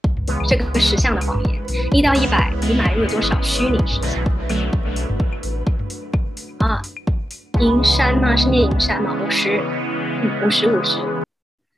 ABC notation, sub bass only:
X:1
M:4/4
L:1/16
Q:"Swing 16ths" 1/4=128
K:C#phr
V:1 name="Sub bass" clef=bass
C,,3 C,,4- C,, C,,3 G,,, z2 B,,,2 | C,,3 C,,4- C,, z C,, z G,,,4 C,, | B,,,3 B,,,4- B,,, B,,,3 F,,, z2 A,,,2 | z16 |
C,,12 z4 | z16 |]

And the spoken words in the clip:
这个实相的谎言。一到一百，你买入了多少虚拟实相？啊。银山吗？是念银山吗？五十，嗯，五十五十。